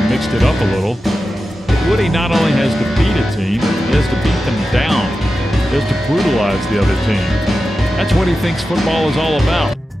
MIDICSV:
0, 0, Header, 1, 5, 480
1, 0, Start_track
1, 0, Tempo, 641711
1, 1260, Time_signature, 4, 2, 24, 8
1, 7285, End_track
2, 0, Start_track
2, 0, Title_t, "Electric slide guitar"
2, 0, Program_c, 0, 29
2, 3901, Note_on_c, 0, 68, 90
2, 4018, Note_off_c, 0, 68, 0
2, 4022, Note_on_c, 0, 71, 72
2, 4132, Note_off_c, 0, 71, 0
2, 4135, Note_on_c, 0, 73, 85
2, 4255, Note_off_c, 0, 73, 0
2, 4264, Note_on_c, 0, 75, 89
2, 5194, Note_off_c, 0, 75, 0
2, 5214, Note_on_c, 0, 73, 88
2, 5451, Note_off_c, 0, 73, 0
2, 5463, Note_on_c, 0, 75, 72
2, 5579, Note_off_c, 0, 75, 0
2, 5582, Note_on_c, 0, 73, 86
2, 5815, Note_off_c, 0, 73, 0
2, 5823, Note_on_c, 0, 75, 89
2, 6055, Note_off_c, 0, 75, 0
2, 7033, Note_on_c, 0, 74, 87
2, 7285, Note_off_c, 0, 74, 0
2, 7285, End_track
3, 0, Start_track
3, 0, Title_t, "Distorted electric guitar"
3, 0, Program_c, 1, 30
3, 0, Note_on_c, 1, 50, 82
3, 0, Note_on_c, 1, 57, 83
3, 0, Note_on_c, 1, 62, 92
3, 291, Note_off_c, 1, 50, 0
3, 296, Note_off_c, 1, 57, 0
3, 297, Note_on_c, 1, 47, 91
3, 298, Note_off_c, 1, 62, 0
3, 304, Note_on_c, 1, 54, 97
3, 306, Note_on_c, 1, 59, 105
3, 531, Note_off_c, 1, 47, 0
3, 534, Note_off_c, 1, 54, 0
3, 535, Note_off_c, 1, 59, 0
3, 1261, Note_on_c, 1, 47, 90
3, 1265, Note_on_c, 1, 54, 94
3, 1270, Note_on_c, 1, 59, 106
3, 1486, Note_off_c, 1, 47, 0
3, 1488, Note_off_c, 1, 54, 0
3, 1495, Note_on_c, 1, 47, 60
3, 1497, Note_on_c, 1, 54, 64
3, 1498, Note_off_c, 1, 59, 0
3, 1690, Note_off_c, 1, 47, 0
3, 1690, Note_off_c, 1, 54, 0
3, 1731, Note_on_c, 1, 50, 81
3, 1736, Note_on_c, 1, 57, 87
3, 1743, Note_on_c, 1, 62, 89
3, 2208, Note_off_c, 1, 50, 0
3, 2211, Note_off_c, 1, 57, 0
3, 2213, Note_on_c, 1, 47, 92
3, 2215, Note_off_c, 1, 62, 0
3, 2216, Note_on_c, 1, 54, 90
3, 2223, Note_on_c, 1, 59, 93
3, 2450, Note_off_c, 1, 47, 0
3, 2451, Note_off_c, 1, 54, 0
3, 2455, Note_off_c, 1, 59, 0
3, 2685, Note_on_c, 1, 52, 80
3, 2691, Note_on_c, 1, 59, 101
3, 2699, Note_on_c, 1, 64, 98
3, 2920, Note_off_c, 1, 52, 0
3, 2923, Note_on_c, 1, 47, 84
3, 2927, Note_off_c, 1, 59, 0
3, 2930, Note_on_c, 1, 54, 92
3, 2933, Note_off_c, 1, 64, 0
3, 2936, Note_on_c, 1, 59, 93
3, 3165, Note_off_c, 1, 47, 0
3, 3168, Note_off_c, 1, 54, 0
3, 3172, Note_off_c, 1, 59, 0
3, 3176, Note_on_c, 1, 47, 83
3, 3181, Note_on_c, 1, 54, 86
3, 3395, Note_off_c, 1, 47, 0
3, 3397, Note_off_c, 1, 54, 0
3, 3416, Note_on_c, 1, 47, 58
3, 3419, Note_on_c, 1, 54, 67
3, 3635, Note_off_c, 1, 47, 0
3, 3636, Note_off_c, 1, 54, 0
3, 3653, Note_on_c, 1, 47, 72
3, 3657, Note_on_c, 1, 56, 80
3, 3873, Note_off_c, 1, 47, 0
3, 3876, Note_off_c, 1, 56, 0
3, 3902, Note_on_c, 1, 47, 69
3, 3902, Note_on_c, 1, 56, 81
3, 4118, Note_off_c, 1, 47, 0
3, 4118, Note_off_c, 1, 56, 0
3, 4134, Note_on_c, 1, 47, 77
3, 4134, Note_on_c, 1, 57, 74
3, 4354, Note_off_c, 1, 47, 0
3, 4354, Note_off_c, 1, 57, 0
3, 4377, Note_on_c, 1, 47, 74
3, 4382, Note_on_c, 1, 57, 73
3, 4596, Note_off_c, 1, 47, 0
3, 4598, Note_off_c, 1, 57, 0
3, 4612, Note_on_c, 1, 47, 75
3, 4618, Note_on_c, 1, 56, 86
3, 4833, Note_off_c, 1, 47, 0
3, 4836, Note_off_c, 1, 56, 0
3, 4860, Note_on_c, 1, 47, 73
3, 4860, Note_on_c, 1, 56, 73
3, 5077, Note_off_c, 1, 47, 0
3, 5077, Note_off_c, 1, 56, 0
3, 5098, Note_on_c, 1, 47, 81
3, 5100, Note_on_c, 1, 54, 88
3, 5316, Note_off_c, 1, 47, 0
3, 5317, Note_off_c, 1, 54, 0
3, 5344, Note_on_c, 1, 47, 66
3, 5349, Note_on_c, 1, 54, 76
3, 5559, Note_off_c, 1, 47, 0
3, 5561, Note_off_c, 1, 54, 0
3, 5580, Note_on_c, 1, 47, 73
3, 5582, Note_on_c, 1, 56, 85
3, 5797, Note_off_c, 1, 47, 0
3, 5798, Note_off_c, 1, 56, 0
3, 5825, Note_on_c, 1, 47, 60
3, 5833, Note_on_c, 1, 56, 82
3, 6039, Note_off_c, 1, 47, 0
3, 6043, Note_off_c, 1, 56, 0
3, 6072, Note_on_c, 1, 47, 71
3, 6075, Note_on_c, 1, 57, 83
3, 6282, Note_off_c, 1, 47, 0
3, 6284, Note_off_c, 1, 57, 0
3, 6304, Note_on_c, 1, 47, 71
3, 6312, Note_on_c, 1, 57, 75
3, 6518, Note_off_c, 1, 47, 0
3, 6522, Note_off_c, 1, 57, 0
3, 6547, Note_on_c, 1, 47, 83
3, 6552, Note_on_c, 1, 56, 93
3, 6760, Note_off_c, 1, 47, 0
3, 6762, Note_off_c, 1, 56, 0
3, 6783, Note_on_c, 1, 47, 67
3, 6785, Note_on_c, 1, 56, 80
3, 6997, Note_off_c, 1, 47, 0
3, 6998, Note_off_c, 1, 56, 0
3, 7022, Note_on_c, 1, 47, 80
3, 7024, Note_on_c, 1, 54, 86
3, 7236, Note_off_c, 1, 47, 0
3, 7237, Note_off_c, 1, 54, 0
3, 7285, End_track
4, 0, Start_track
4, 0, Title_t, "Picked electric bass"
4, 0, Program_c, 2, 34
4, 0, Note_on_c, 2, 38, 96
4, 264, Note_off_c, 2, 38, 0
4, 297, Note_on_c, 2, 35, 94
4, 521, Note_off_c, 2, 35, 0
4, 1262, Note_on_c, 2, 35, 94
4, 1484, Note_off_c, 2, 35, 0
4, 1502, Note_on_c, 2, 35, 79
4, 1724, Note_off_c, 2, 35, 0
4, 1731, Note_on_c, 2, 38, 97
4, 2186, Note_off_c, 2, 38, 0
4, 2215, Note_on_c, 2, 35, 91
4, 2441, Note_off_c, 2, 35, 0
4, 2690, Note_on_c, 2, 40, 90
4, 2919, Note_off_c, 2, 40, 0
4, 2938, Note_on_c, 2, 35, 82
4, 3163, Note_off_c, 2, 35, 0
4, 3176, Note_on_c, 2, 35, 81
4, 3321, Note_off_c, 2, 35, 0
4, 3413, Note_on_c, 2, 35, 84
4, 3559, Note_off_c, 2, 35, 0
4, 3651, Note_on_c, 2, 35, 81
4, 3798, Note_off_c, 2, 35, 0
4, 3898, Note_on_c, 2, 35, 74
4, 4043, Note_off_c, 2, 35, 0
4, 4136, Note_on_c, 2, 35, 82
4, 4282, Note_off_c, 2, 35, 0
4, 4374, Note_on_c, 2, 35, 78
4, 4520, Note_off_c, 2, 35, 0
4, 4624, Note_on_c, 2, 35, 80
4, 4768, Note_off_c, 2, 35, 0
4, 4861, Note_on_c, 2, 35, 81
4, 5005, Note_off_c, 2, 35, 0
4, 5101, Note_on_c, 2, 35, 83
4, 5245, Note_off_c, 2, 35, 0
4, 5336, Note_on_c, 2, 35, 84
4, 5482, Note_off_c, 2, 35, 0
4, 5569, Note_on_c, 2, 35, 83
4, 5717, Note_off_c, 2, 35, 0
4, 5821, Note_on_c, 2, 35, 72
4, 5965, Note_off_c, 2, 35, 0
4, 6063, Note_on_c, 2, 35, 83
4, 6206, Note_off_c, 2, 35, 0
4, 6295, Note_on_c, 2, 35, 75
4, 6441, Note_off_c, 2, 35, 0
4, 6535, Note_on_c, 2, 35, 83
4, 6680, Note_off_c, 2, 35, 0
4, 6780, Note_on_c, 2, 35, 85
4, 6924, Note_off_c, 2, 35, 0
4, 7025, Note_on_c, 2, 35, 85
4, 7167, Note_off_c, 2, 35, 0
4, 7262, Note_on_c, 2, 35, 91
4, 7285, Note_off_c, 2, 35, 0
4, 7285, End_track
5, 0, Start_track
5, 0, Title_t, "Drums"
5, 66, Note_on_c, 9, 46, 54
5, 141, Note_off_c, 9, 46, 0
5, 302, Note_on_c, 9, 36, 107
5, 309, Note_on_c, 9, 46, 76
5, 376, Note_off_c, 9, 36, 0
5, 384, Note_off_c, 9, 46, 0
5, 546, Note_on_c, 9, 46, 61
5, 621, Note_off_c, 9, 46, 0
5, 781, Note_on_c, 9, 46, 81
5, 789, Note_on_c, 9, 38, 103
5, 855, Note_off_c, 9, 46, 0
5, 864, Note_off_c, 9, 38, 0
5, 1023, Note_on_c, 9, 46, 61
5, 1097, Note_off_c, 9, 46, 0
5, 1262, Note_on_c, 9, 36, 101
5, 1265, Note_on_c, 9, 46, 79
5, 1337, Note_off_c, 9, 36, 0
5, 1340, Note_off_c, 9, 46, 0
5, 1502, Note_on_c, 9, 46, 61
5, 1577, Note_off_c, 9, 46, 0
5, 1739, Note_on_c, 9, 46, 72
5, 1747, Note_on_c, 9, 38, 108
5, 1814, Note_off_c, 9, 46, 0
5, 1822, Note_off_c, 9, 38, 0
5, 1981, Note_on_c, 9, 46, 57
5, 2056, Note_off_c, 9, 46, 0
5, 2218, Note_on_c, 9, 36, 106
5, 2220, Note_on_c, 9, 46, 73
5, 2293, Note_off_c, 9, 36, 0
5, 2295, Note_off_c, 9, 46, 0
5, 2460, Note_on_c, 9, 46, 55
5, 2535, Note_off_c, 9, 46, 0
5, 2703, Note_on_c, 9, 46, 69
5, 2711, Note_on_c, 9, 38, 105
5, 2778, Note_off_c, 9, 46, 0
5, 2786, Note_off_c, 9, 38, 0
5, 2939, Note_on_c, 9, 36, 104
5, 2943, Note_on_c, 9, 46, 53
5, 3013, Note_off_c, 9, 36, 0
5, 3018, Note_off_c, 9, 46, 0
5, 3177, Note_on_c, 9, 36, 106
5, 3180, Note_on_c, 9, 49, 102
5, 3251, Note_off_c, 9, 36, 0
5, 3255, Note_off_c, 9, 49, 0
5, 3417, Note_on_c, 9, 46, 54
5, 3492, Note_off_c, 9, 46, 0
5, 3535, Note_on_c, 9, 36, 80
5, 3610, Note_off_c, 9, 36, 0
5, 3656, Note_on_c, 9, 46, 68
5, 3664, Note_on_c, 9, 38, 104
5, 3731, Note_off_c, 9, 46, 0
5, 3739, Note_off_c, 9, 38, 0
5, 3899, Note_on_c, 9, 36, 78
5, 3901, Note_on_c, 9, 46, 54
5, 3973, Note_off_c, 9, 36, 0
5, 3975, Note_off_c, 9, 46, 0
5, 4138, Note_on_c, 9, 36, 105
5, 4138, Note_on_c, 9, 46, 76
5, 4213, Note_off_c, 9, 36, 0
5, 4213, Note_off_c, 9, 46, 0
5, 4379, Note_on_c, 9, 46, 56
5, 4454, Note_off_c, 9, 46, 0
5, 4615, Note_on_c, 9, 46, 68
5, 4623, Note_on_c, 9, 38, 98
5, 4689, Note_off_c, 9, 46, 0
5, 4698, Note_off_c, 9, 38, 0
5, 4861, Note_on_c, 9, 46, 51
5, 4936, Note_off_c, 9, 46, 0
5, 5098, Note_on_c, 9, 46, 76
5, 5102, Note_on_c, 9, 36, 103
5, 5173, Note_off_c, 9, 46, 0
5, 5177, Note_off_c, 9, 36, 0
5, 5343, Note_on_c, 9, 46, 57
5, 5418, Note_off_c, 9, 46, 0
5, 5463, Note_on_c, 9, 36, 80
5, 5538, Note_off_c, 9, 36, 0
5, 5583, Note_on_c, 9, 46, 70
5, 5591, Note_on_c, 9, 38, 99
5, 5658, Note_off_c, 9, 46, 0
5, 5666, Note_off_c, 9, 38, 0
5, 5824, Note_on_c, 9, 36, 81
5, 5824, Note_on_c, 9, 46, 51
5, 5899, Note_off_c, 9, 36, 0
5, 5899, Note_off_c, 9, 46, 0
5, 6060, Note_on_c, 9, 46, 68
5, 6065, Note_on_c, 9, 36, 101
5, 6135, Note_off_c, 9, 46, 0
5, 6140, Note_off_c, 9, 36, 0
5, 6303, Note_on_c, 9, 46, 50
5, 6377, Note_off_c, 9, 46, 0
5, 6543, Note_on_c, 9, 46, 66
5, 6551, Note_on_c, 9, 38, 108
5, 6618, Note_off_c, 9, 46, 0
5, 6626, Note_off_c, 9, 38, 0
5, 6788, Note_on_c, 9, 46, 50
5, 6863, Note_off_c, 9, 46, 0
5, 7025, Note_on_c, 9, 36, 108
5, 7025, Note_on_c, 9, 46, 70
5, 7100, Note_off_c, 9, 36, 0
5, 7100, Note_off_c, 9, 46, 0
5, 7285, End_track
0, 0, End_of_file